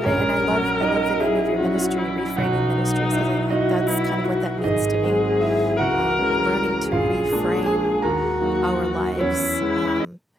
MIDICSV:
0, 0, Header, 1, 3, 480
1, 0, Start_track
1, 0, Key_signature, 5, "major"
1, 0, Tempo, 774194
1, 29, Time_signature, 6, 3, 24, 8
1, 1950, Tempo, 752823
1, 5310, Tempo, 796813
1, 6294, End_track
2, 0, Start_track
2, 0, Title_t, "Viola"
2, 0, Program_c, 0, 41
2, 31, Note_on_c, 0, 70, 56
2, 746, Note_on_c, 0, 68, 49
2, 755, Note_off_c, 0, 70, 0
2, 974, Note_off_c, 0, 68, 0
2, 978, Note_on_c, 0, 66, 50
2, 1226, Note_on_c, 0, 64, 45
2, 1236, Note_off_c, 0, 66, 0
2, 1462, Note_on_c, 0, 63, 53
2, 1471, Note_off_c, 0, 64, 0
2, 2171, Note_off_c, 0, 63, 0
2, 2175, Note_on_c, 0, 66, 51
2, 2414, Note_on_c, 0, 64, 52
2, 2423, Note_off_c, 0, 66, 0
2, 2650, Note_on_c, 0, 66, 47
2, 2660, Note_off_c, 0, 64, 0
2, 2888, Note_off_c, 0, 66, 0
2, 2891, Note_on_c, 0, 68, 58
2, 3624, Note_on_c, 0, 70, 54
2, 3634, Note_off_c, 0, 68, 0
2, 4345, Note_off_c, 0, 70, 0
2, 4349, Note_on_c, 0, 68, 53
2, 5070, Note_on_c, 0, 66, 53
2, 5080, Note_off_c, 0, 68, 0
2, 5780, Note_on_c, 0, 64, 54
2, 5789, Note_off_c, 0, 66, 0
2, 6294, Note_off_c, 0, 64, 0
2, 6294, End_track
3, 0, Start_track
3, 0, Title_t, "Grand piano"
3, 0, Program_c, 1, 0
3, 0, Control_c, 1, 64, 127
3, 30, Note_on_c, 1, 73, 61
3, 37, Note_on_c, 1, 61, 47
3, 39, Control_c, 1, 64, 0
3, 39, Note_on_c, 1, 34, 42
3, 146, Control_c, 1, 64, 127
3, 263, Note_off_c, 1, 34, 0
3, 267, Note_off_c, 1, 61, 0
3, 271, Note_on_c, 1, 54, 31
3, 276, Note_on_c, 1, 61, 35
3, 502, Note_on_c, 1, 75, 70
3, 504, Note_off_c, 1, 73, 0
3, 510, Note_on_c, 1, 63, 48
3, 732, Note_off_c, 1, 63, 0
3, 745, Note_off_c, 1, 75, 0
3, 746, Note_on_c, 1, 76, 65
3, 755, Note_on_c, 1, 64, 45
3, 966, Note_off_c, 1, 54, 0
3, 969, Note_off_c, 1, 61, 0
3, 988, Note_on_c, 1, 54, 31
3, 993, Note_on_c, 1, 61, 34
3, 1452, Note_off_c, 1, 54, 0
3, 1454, Note_off_c, 1, 61, 0
3, 1457, Note_off_c, 1, 64, 0
3, 1470, Note_on_c, 1, 78, 69
3, 1476, Note_on_c, 1, 35, 45
3, 1477, Note_off_c, 1, 76, 0
3, 1480, Note_on_c, 1, 66, 56
3, 1489, Control_c, 1, 64, 0
3, 1575, Control_c, 1, 64, 127
3, 1710, Note_off_c, 1, 35, 0
3, 1713, Note_on_c, 1, 54, 34
3, 1717, Note_on_c, 1, 59, 37
3, 1927, Note_off_c, 1, 66, 0
3, 1935, Note_on_c, 1, 76, 69
3, 1940, Note_on_c, 1, 64, 49
3, 1947, Note_off_c, 1, 78, 0
3, 2165, Note_off_c, 1, 64, 0
3, 2178, Note_on_c, 1, 75, 70
3, 2180, Note_off_c, 1, 76, 0
3, 2189, Note_on_c, 1, 63, 55
3, 2401, Note_off_c, 1, 54, 0
3, 2403, Note_off_c, 1, 59, 0
3, 2422, Note_on_c, 1, 54, 29
3, 2425, Note_on_c, 1, 59, 37
3, 2883, Note_off_c, 1, 54, 0
3, 2885, Note_off_c, 1, 59, 0
3, 2887, Note_off_c, 1, 63, 0
3, 2893, Note_off_c, 1, 75, 0
3, 2902, Note_on_c, 1, 75, 70
3, 2905, Note_on_c, 1, 63, 53
3, 2906, Note_on_c, 1, 32, 42
3, 2923, Control_c, 1, 64, 0
3, 3026, Control_c, 1, 64, 127
3, 3144, Note_off_c, 1, 32, 0
3, 3155, Note_on_c, 1, 54, 33
3, 3160, Note_on_c, 1, 56, 35
3, 3161, Note_on_c, 1, 60, 38
3, 3370, Note_off_c, 1, 63, 0
3, 3392, Note_on_c, 1, 76, 65
3, 3394, Note_off_c, 1, 75, 0
3, 3401, Note_on_c, 1, 64, 51
3, 3614, Note_off_c, 1, 54, 0
3, 3617, Note_off_c, 1, 56, 0
3, 3618, Note_off_c, 1, 60, 0
3, 3624, Note_off_c, 1, 64, 0
3, 3635, Note_on_c, 1, 78, 68
3, 3636, Note_off_c, 1, 76, 0
3, 3645, Note_on_c, 1, 66, 58
3, 3646, Note_on_c, 1, 37, 43
3, 3650, Control_c, 1, 64, 0
3, 3736, Control_c, 1, 64, 127
3, 3874, Note_off_c, 1, 37, 0
3, 3884, Note_on_c, 1, 52, 33
3, 3889, Note_on_c, 1, 61, 32
3, 3890, Note_on_c, 1, 56, 35
3, 4344, Note_off_c, 1, 52, 0
3, 4344, Note_off_c, 1, 66, 0
3, 4346, Note_off_c, 1, 61, 0
3, 4347, Note_off_c, 1, 56, 0
3, 4356, Note_on_c, 1, 77, 70
3, 4361, Note_on_c, 1, 34, 39
3, 4364, Note_off_c, 1, 78, 0
3, 4365, Note_on_c, 1, 65, 53
3, 4376, Control_c, 1, 64, 0
3, 4477, Control_c, 1, 64, 127
3, 4594, Note_off_c, 1, 34, 0
3, 4614, Note_on_c, 1, 56, 37
3, 4614, Note_on_c, 1, 58, 34
3, 4616, Note_on_c, 1, 62, 38
3, 4811, Note_off_c, 1, 65, 0
3, 4830, Note_on_c, 1, 80, 70
3, 4832, Note_off_c, 1, 77, 0
3, 4839, Note_on_c, 1, 68, 54
3, 5050, Note_off_c, 1, 56, 0
3, 5051, Note_off_c, 1, 58, 0
3, 5052, Note_off_c, 1, 62, 0
3, 5056, Note_off_c, 1, 68, 0
3, 5061, Note_on_c, 1, 82, 68
3, 5068, Note_off_c, 1, 80, 0
3, 5069, Note_on_c, 1, 39, 43
3, 5069, Note_on_c, 1, 70, 50
3, 5081, Control_c, 1, 64, 0
3, 5185, Control_c, 1, 64, 127
3, 5303, Note_off_c, 1, 39, 0
3, 5303, Note_on_c, 1, 54, 30
3, 5310, Note_on_c, 1, 58, 30
3, 5311, Note_on_c, 1, 63, 32
3, 5760, Note_off_c, 1, 54, 0
3, 5763, Note_off_c, 1, 70, 0
3, 5764, Note_off_c, 1, 58, 0
3, 5764, Note_off_c, 1, 63, 0
3, 5783, Note_off_c, 1, 82, 0
3, 5785, Note_on_c, 1, 73, 68
3, 5787, Note_on_c, 1, 61, 54
3, 5790, Note_on_c, 1, 40, 43
3, 5800, Control_c, 1, 64, 0
3, 5904, Control_c, 1, 64, 127
3, 6022, Note_off_c, 1, 40, 0
3, 6031, Note_on_c, 1, 52, 31
3, 6033, Note_on_c, 1, 56, 34
3, 6037, Note_on_c, 1, 59, 40
3, 6246, Note_off_c, 1, 61, 0
3, 6265, Note_on_c, 1, 75, 59
3, 6269, Note_off_c, 1, 73, 0
3, 6273, Note_on_c, 1, 63, 43
3, 6294, Note_off_c, 1, 52, 0
3, 6294, Note_off_c, 1, 56, 0
3, 6294, Note_off_c, 1, 59, 0
3, 6294, Note_off_c, 1, 63, 0
3, 6294, Note_off_c, 1, 75, 0
3, 6294, End_track
0, 0, End_of_file